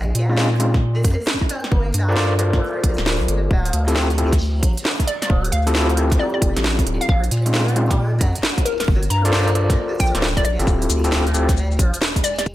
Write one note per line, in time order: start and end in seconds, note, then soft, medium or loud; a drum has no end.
0.00 0.13 A#1 medium
0.15 1.06 A#2 medium
0.15 closed hi-hat loud
0.29 0.35 G#3 medium
0.29 0.36 C4 medium
0.29 0.35 C#4 medium
0.29 0.35 D#4 medium
0.29 0.35 F4 medium
0.37 0.49 G#3 medium
0.37 0.48 C4 medium
0.37 0.49 C#4 medium
0.37 0.48 D#4 medium
0.37 0.48 F4 medium
0.37 snare loud
0.60 0.76 G#3 medium
0.60 0.76 C4 medium
0.60 0.76 C#4 medium
0.60 0.76 D#4 medium
0.60 0.76 F4 loud
0.60 closed hi-hat medium
0.74 kick medium
0.74 snare soft
1.04 1.17 F2 loud
1.04 kick medium
1.04 closed hi-hat loud
1.27 snare loud
1.41 kick medium
1.49 closed hi-hat medium
1.64 snare soft
1.72 1.92 G1 loud
1.72 kick loud
1.94 2.59 G2 medium
1.94 closed hi-hat loud
2.09 2.15 F4 medium
2.09 2.15 A4 medium
2.09 2.15 A#4 medium
2.09 2.15 C5 medium
2.09 2.15 D5 loud
2.16 2.33 F4 medium
2.16 2.33 A4 medium
2.16 2.33 A#4 medium
2.16 2.33 C5 medium
2.16 2.33 D5 medium
2.16 snare loud
2.39 3.50 F4 medium
2.39 3.50 A4 medium
2.39 3.50 A#4 medium
2.39 3.50 C5 medium
2.39 3.50 D5 medium
2.39 closed hi-hat medium
2.53 kick medium
2.53 snare soft
2.84 2.96 A#1 medium
2.84 kick medium
2.84 closed hi-hat loud
2.98 3.20 D1 medium
2.98 snare medium
3.06 snare loud
3.21 3.27 A#1 loud
3.28 3.48 G1 loud
3.28 closed hi-hat medium
3.51 3.71 D1 loud
3.51 kick loud
3.65 closed hi-hat soft
3.73 4.64 D2 medium
3.73 closed hi-hat loud
3.88 3.94 C4 medium
3.88 3.94 E4 medium
3.88 3.94 F4 medium
3.88 3.94 G4 medium
3.88 3.94 A4 medium
3.88 closed hi-hat medium
3.96 4.07 C4 medium
3.96 4.07 E4 medium
3.96 4.07 F4 medium
3.96 4.07 G4 medium
3.96 4.07 A4 medium
3.96 snare loud
4.10 closed hi-hat soft
4.18 4.34 C4 medium
4.18 4.34 E4 medium
4.18 4.34 F4 medium
4.18 4.34 G4 medium
4.18 4.34 A4 medium
4.18 closed hi-hat medium
4.32 kick loud
4.32 snare soft
4.32 closed hi-hat medium
4.63 4.75 A1 medium
4.63 kick loud
4.63 closed hi-hat loud
4.77 closed hi-hat medium
4.85 snare loud
5.00 kick medium
5.00 closed hi-hat soft
5.07 5.17 D5 medium
5.07 closed hi-hat medium
5.22 5.27 D5 medium
5.22 snare soft
5.22 closed hi-hat medium
5.30 5.50 D1 loud
5.30 kick loud
5.44 closed hi-hat soft
5.52 6.18 D2 medium
5.52 5.66 F5 medium
5.52 closed hi-hat loud
5.67 5.73 C4 medium
5.67 5.73 E4 medium
5.67 5.73 F4 medium
5.67 5.73 G4 medium
5.67 5.73 A4 loud
5.67 closed hi-hat medium
5.75 5.91 C4 medium
5.75 5.91 E4 medium
5.75 5.91 F4 medium
5.75 5.91 G4 medium
5.75 5.91 A4 medium
5.75 snare loud
5.89 closed hi-hat soft
5.97 7.08 C4 medium
5.97 7.08 E4 medium
5.97 7.08 F4 medium
5.97 7.08 G4 medium
5.97 7.08 A4 medium
5.97 closed hi-hat medium
6.12 kick loud
6.12 snare soft
6.12 closed hi-hat medium
6.19 6.29 D5 medium
6.34 6.39 D5 medium
6.42 6.54 F1 medium
6.42 kick loud
6.42 closed hi-hat loud
6.56 6.85 A1 medium
6.56 snare medium
6.56 closed hi-hat medium
6.64 snare loud
6.79 kick medium
6.79 closed hi-hat soft
6.87 6.99 D1 loud
6.87 closed hi-hat medium
7.01 7.06 F5 medium
7.01 closed hi-hat medium
7.09 7.29 A#1 loud
7.09 7.18 F5 medium
7.09 kick loud
7.24 closed hi-hat soft
7.31 8.22 A#2 medium
7.31 closed hi-hat loud
7.46 7.52 G#3 medium
7.46 7.52 C4 medium
7.46 7.52 C#4 medium
7.46 7.52 D#4 medium
7.46 7.52 F4 medium
7.46 closed hi-hat medium
7.54 7.65 G#3 medium
7.54 7.65 C4 medium
7.54 7.65 C#4 medium
7.54 7.65 D#4 medium
7.54 7.65 F4 medium
7.54 snare loud
7.68 closed hi-hat soft
7.76 7.92 G#3 medium
7.76 7.93 C4 medium
7.76 7.92 C#4 medium
7.76 7.92 D#4 medium
7.76 7.93 F4 medium
7.76 closed hi-hat medium
7.91 kick loud
7.91 snare soft
7.91 closed hi-hat medium
8.21 8.33 F2 loud
8.21 kick loud
8.21 closed hi-hat loud
8.35 closed hi-hat medium
8.43 snare loud
8.58 kick medium
8.58 closed hi-hat soft
8.65 8.75 A#4 medium
8.65 closed hi-hat medium
8.80 8.85 A#4 medium
8.80 snare soft
8.80 closed hi-hat medium
8.88 9.08 G1 loud
8.88 kick loud
9.03 closed hi-hat soft
9.10 9.76 G2 medium
9.10 9.24 A#5 medium
9.10 closed hi-hat loud
9.25 9.31 F4 medium
9.25 9.31 A4 medium
9.25 9.31 A#4 medium
9.25 9.31 C5 medium
9.25 9.31 D5 loud
9.25 closed hi-hat medium
9.33 9.49 F4 medium
9.33 9.49 A4 medium
9.33 9.49 A#4 medium
9.33 9.49 C5 medium
9.33 9.49 D5 medium
9.33 snare loud
9.47 closed hi-hat soft
9.55 10.12 F4 medium
9.55 10.12 A4 medium
9.55 10.12 A#4 medium
9.55 10.12 C5 medium
9.55 10.12 D5 medium
9.55 closed hi-hat medium
9.70 kick loud
9.70 snare soft
9.70 closed hi-hat medium
10.00 10.12 A#1 medium
10.00 10.14 G5 medium
10.00 kick loud
10.00 closed hi-hat loud
10.15 10.36 D1 medium
10.15 10.26 F4 medium
10.15 10.26 A4 medium
10.15 10.26 A#4 medium
10.15 10.26 C5 medium
10.15 10.26 D5 loud
10.15 snare medium
10.15 closed hi-hat medium
10.22 snare loud
10.37 10.44 D1 loud
10.37 10.43 F4 medium
10.37 10.43 A4 medium
10.37 10.43 A#4 medium
10.37 10.43 C5 medium
10.37 10.42 D5 medium
10.37 10.43 D5 medium
10.37 kick medium
10.37 closed hi-hat soft
10.45 10.57 A#1 medium
10.45 10.54 D5 medium
10.45 closed hi-hat medium
10.59 10.66 G1 medium
10.59 11.01 C4 medium
10.59 11.01 E4 medium
10.59 11.01 F4 medium
10.59 11.01 G4 medium
10.59 11.01 A4 medium
10.59 closed hi-hat medium
10.67 10.87 D1 loud
10.67 kick loud
10.67 shaker soft
10.82 closed hi-hat soft
10.82 shaker soft
10.89 11.80 D2 medium
10.89 closed hi-hat loud
10.89 shaker medium
11.04 11.10 C4 medium
11.04 11.10 E4 medium
11.04 11.10 F4 medium
11.04 11.10 G4 medium
11.04 11.10 A4 medium
11.04 closed hi-hat medium
11.04 shaker soft
11.12 11.23 C4 medium
11.12 11.23 E4 medium
11.12 11.23 F4 medium
11.12 11.23 G4 medium
11.12 11.23 A4 medium
11.12 snare loud
11.12 shaker soft
11.27 closed hi-hat soft
11.27 shaker soft
11.34 11.51 C4 medium
11.34 11.51 E4 medium
11.34 11.51 F4 medium
11.34 11.51 G4 medium
11.34 11.51 A4 medium
11.34 closed hi-hat medium
11.34 shaker medium
11.49 kick loud
11.49 snare soft
11.49 closed hi-hat medium
11.49 shaker soft
11.57 shaker soft
11.71 shaker soft
11.79 11.92 A1 loud
11.79 kick loud
11.79 closed hi-hat loud
11.79 shaker medium
11.94 closed hi-hat medium
11.94 shaker soft
12.02 snare loud
12.02 shaker soft
12.16 kick medium
12.16 closed hi-hat soft
12.16 shaker soft
12.24 12.33 D5 medium
12.24 closed hi-hat medium
12.24 shaker medium
12.38 12.43 D5 medium
12.38 snare soft
12.38 closed hi-hat medium
12.38 shaker soft